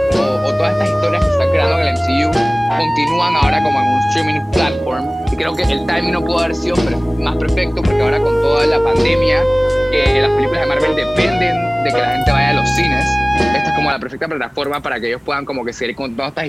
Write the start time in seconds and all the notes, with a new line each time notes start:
Already playing: D#4 F4 G#4 B4 C#5
0.10 G#2 C#3 G#3 B3 F4, closed hi-hat
0.14 D#5, snare
0.86 closed hi-hat
1.22 F2 C#5, kick, closed hi-hat
1.62 A#4 C#5 F5
1.96 F5, closed hi-hat
2.32 A#2 C#3 G#3 B3 F4 G#5, snare, closed hi-hat
2.70 F5 G5 A#5
3.07 B5, closed hi-hat
3.42 G#2 C#3 G#3 B3 D#4 E4 G#4 G#5, kick, closed hi-hat
4.17 closed hi-hat
4.52 E2 C#3 G#3 B3 E4 C#5, snare, closed hi-hat
4.91 F#5
5.27 G#5, kick, closed hi-hat
5.63 C#2 G#5, kick, closed hi-hat
6.38 closed hi-hat
6.74 A#1 C#3 G#3 B3 E4, snare, closed hi-hat
7.48 kick, closed hi-hat
7.83 G#1 G#2 F#3 C4 D#4 F#4 A#4, kick, closed hi-hat
7.87 G#4
8.24 A#4
8.59 snare, closed hi-hat
8.95 F#1 G#2 F#3 C4 D#4, snare, closed hi-hat
9.00 C5
9.70 closed hi-hat
10.06 G#1 G#4, kick, closed hi-hat
10.46 C5
10.80 A#4 C5 D#5, closed hi-hat
11.15 A#1 G#2 F#3 C4 D#4 F#5, snare, closed hi-hat
11.57 F5
11.89 closed hi-hat
11.94 B4 D#5 F#5
12.26 C2 A#3 C4 D#4 F#4 G#5, kick, closed hi-hat
13.00 closed hi-hat
13.35 D#2 G#2 F#3 C4 D#4, closed hi-hat
13.39 D#5, snare
13.75 F#5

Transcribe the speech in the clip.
o, o todas estas historias que se están creando en el MCU, continúan ahora como en un streaming platform. Y creo que el timing no pudo haber sido más perfecto porque ahora con toda la pandemia, que las películas de Marvel dependen de que la gente vaya a los cines, esta es como la perfecta plataforma para que ellos puedan como que seguir contando estas